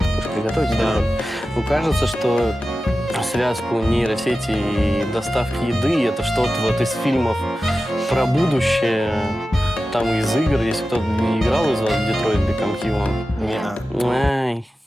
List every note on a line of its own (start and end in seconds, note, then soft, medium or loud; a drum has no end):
0.00 0.15 F1 loud
0.00 0.22 D#5 loud
0.00 davul low medium
0.14 davul high soft
0.22 0.42 F3 medium
0.22 0.42 A3 medium
0.22 0.29 D#5 medium
0.22 davul high medium
0.26 0.42 C4 medium
0.26 0.42 F4 medium
0.26 0.48 C#5 medium
0.49 0.78 C2 medium
0.49 0.74 F5 loud
0.49 davul high medium
0.72 0.90 F3 medium
0.72 0.91 C4 medium
0.72 1.00 D#5 medium
0.72 davul high medium
0.76 0.91 A3 medium
0.76 0.91 F4 medium
0.96 1.12 F1 loud
0.96 1.20 C#5 loud
0.96 davul low medium
1.18 1.37 F3 medium
1.18 1.37 A3 medium
1.18 1.37 C4 medium
1.18 1.39 C5 medium
1.18 davul high medium
1.23 1.38 F4 medium
1.32 davul high soft
1.37 1.46 A#4 medium
1.43 1.74 C2 medium
1.43 1.81 A4 medium
1.43 davul high medium
1.56 davul high soft
1.67 1.86 F3 medium
1.67 1.86 A3 medium
1.67 davul high medium
1.71 1.86 C4 medium
1.71 1.86 F4 medium
1.81 davul high soft
1.91 2.07 F#1 loud
1.91 2.14 D#5 loud
1.91 davul low medium
2.04 davul high soft
2.14 2.32 F#3 medium
2.14 2.33 A#3 medium
2.14 2.39 C#5 medium
2.14 davul high medium
2.18 2.33 C#4 medium
2.18 2.33 F#4 medium
2.38 2.69 C#2 medium
2.38 2.61 F5 medium
2.38 davul high medium
2.62 2.79 F#3 medium
2.62 2.80 A#3 medium
2.62 2.80 C#4 medium
2.62 2.81 F#4 medium
2.62 2.85 D#5 medium
2.62 davul high medium
2.84 3.10 C#5 loud
2.84 davul low loud
2.88 3.02 A#1 loud
2.99 davul high soft
3.08 3.28 F3 medium
3.08 3.35 C5 medium
3.08 davul high medium
3.12 3.28 A#3 medium
3.12 3.28 C#4 medium
3.12 3.28 F4 medium
3.33 3.64 F2 medium
3.33 3.71 A#4 medium
3.33 davul high medium
3.58 3.75 F3 medium
3.58 3.75 A#3 medium
3.58 3.76 C#4 medium
3.58 3.77 F4 medium
3.58 davul high medium
3.82 3.97 F1 loud
3.82 4.05 D#5 medium
3.82 davul low medium
3.95 davul high soft
4.06 4.23 F3 medium
4.06 4.23 A3 medium
4.06 4.23 C4 medium
4.06 4.23 F4 medium
4.06 4.32 C#5 medium
4.06 davul high medium
4.30 4.59 C2 medium
4.30 4.36 F5 loud
4.30 davul high medium
4.35 4.45 D#5 medium
4.43 4.56 F5 medium
4.54 4.71 F3 medium
4.54 4.71 A3 medium
4.54 4.72 C4 medium
4.54 4.76 D#5 medium
4.54 davul high medium
4.58 4.72 F4 medium
4.75 4.92 F1 loud
4.75 5.02 C#5 loud
4.75 davul low medium
4.92 davul high soft
5.00 5.18 F3 medium
5.00 5.17 A3 medium
5.00 5.19 C4 medium
5.00 5.19 F4 medium
5.00 5.22 C5 medium
5.00 davul high medium
5.23 5.54 C2 medium
5.23 5.58 F5 medium
5.23 davul high medium
5.40 davul high soft
5.49 5.65 F3 medium
5.49 5.66 A3 medium
5.49 5.66 C4 medium
5.49 5.66 F4 medium
5.49 davul high medium
5.63 davul high soft
5.71 5.87 F#1 loud
5.71 5.96 D#5 medium
5.95 6.13 F#3 medium
5.95 6.21 C#5 medium
5.99 6.14 A#3 medium
5.99 6.14 C#4 medium
5.99 6.14 F#4 medium
6.20 6.48 A1 medium
6.20 6.45 F5 loud
6.44 6.60 F#3 medium
6.44 6.60 A#3 medium
6.44 6.61 C#4 medium
6.44 6.61 F#4 medium
6.44 6.70 D#5 loud
6.68 6.82 A#1 loud
6.68 6.92 C#5 loud
6.91 7.08 F3 medium
6.91 7.08 A#3 medium
6.91 7.08 C#4 medium
6.91 7.08 F4 medium
6.91 7.16 C5 medium
7.14 7.43 F2 medium
7.14 7.51 A#4 loud
7.38 7.54 F3 medium
7.38 7.54 A#3 medium
7.38 7.55 C#4 medium
7.38 7.55 F4 medium
7.62 7.76 F1 loud
7.62 7.70 D#5 loud
7.68 7.78 F5 medium
7.77 7.86 D#5 loud
7.87 8.02 F3 medium
7.87 8.03 A3 medium
7.87 8.03 C4 medium
7.87 8.03 F4 medium
7.87 8.13 C#5 loud
8.10 8.38 C2 loud
8.10 8.34 F5 loud
8.34 8.49 F3 medium
8.34 8.49 A3 medium
8.34 8.50 C4 medium
8.34 8.50 F4 medium
8.34 8.57 D#5 medium
8.57 8.71 F1 loud
8.57 8.86 C#5 loud
8.80 8.96 F3 medium
8.80 8.96 A3 medium
8.80 8.97 C4 medium
8.80 8.97 F4 medium
8.85 8.98 C5 medium
8.98 9.08 A#4 medium
9.06 9.34 F1 medium
9.06 9.41 A4 loud
9.29 9.44 F3 medium
9.29 9.45 A3 medium
9.29 9.45 C4 medium
9.29 9.45 F4 medium
9.52 9.67 F#1 loud
9.52 9.78 D#5 loud
9.52 davul low medium
9.65 davul high soft
9.75 9.91 F#3 medium
9.75 9.91 A#3 medium
9.75 9.91 C#4 medium
9.75 9.92 F#4 medium
9.75 9.99 C#5 medium
9.75 davul high medium
9.99 10.27 A1 medium
9.99 davul high medium
10.03 10.23 F5 medium
10.21 10.38 F#3 medium
10.21 10.38 A#3 medium
10.21 10.38 C#4 medium
10.21 10.39 F#4 medium
10.21 davul high medium
10.28 10.48 D#5 medium
10.46 10.60 A#1 loud
10.46 10.75 C#5 medium
10.46 davul low medium
10.60 davul high soft
10.69 10.85 F3 medium
10.69 10.85 A#3 medium
10.69 10.86 C#4 medium
10.69 10.86 F4 medium
10.69 davul high medium
10.73 10.96 C5 medium
10.94 11.23 F2 medium
10.94 11.30 A#4 medium
10.94 davul high medium
11.17 11.33 F3 medium
11.17 11.33 A#3 medium
11.17 11.34 C#4 medium
11.17 11.34 F4 medium
11.17 davul high medium
11.41 11.55 F1 loud
11.41 11.54 C#5 medium
11.41 11.45 D#5 loud
11.41 davul low medium
11.52 11.64 D#5 loud
11.52 davul high soft
11.63 11.79 F3 medium
11.63 11.79 A3 medium
11.63 11.80 C4 medium
11.63 11.80 F4 medium
11.63 11.90 C#5 medium
11.63 davul high medium
11.87 12.17 C2 medium
11.87 12.15 F5 loud
11.87 davul high medium
12.11 12.27 F3 medium
12.11 12.28 A3 medium
12.11 12.27 C4 medium
12.11 12.28 F4 medium
12.11 12.37 D#5 medium
12.34 12.50 F1 loud
12.34 12.61 C#5 loud
12.34 davul low medium
12.47 davul high soft
12.57 12.74 F3 medium
12.57 12.74 A3 medium
12.57 12.75 C4 medium
12.57 12.75 F4 medium
12.57 12.83 C5 medium
12.57 davul high medium
12.71 davul high soft
12.82 13.12 C2 medium
12.82 13.19 F5 medium
12.82 davul high medium
12.94 davul high soft
13.03 13.21 F3 medium
13.03 13.21 A3 medium
13.03 13.22 C4 medium
13.03 13.22 F4 medium
13.03 davul high medium
13.19 davul high soft
13.29 13.45 F2 medium
13.29 davul low medium
13.50 13.68 F3 medium
13.50 13.68 A3 medium
13.50 13.69 C4 medium
13.50 13.69 F4 medium
13.50 davul high medium
13.76 14.06 C2 medium
13.76 davul high medium
13.99 14.16 F3 medium
13.99 14.16 A3 medium
13.99 14.17 C4 medium
13.99 14.17 F4 medium
13.99 14.24 A#4 medium
13.99 davul high medium
14.23 14.30 F2 medium
14.23 14.30 C5 medium
14.23 davul low medium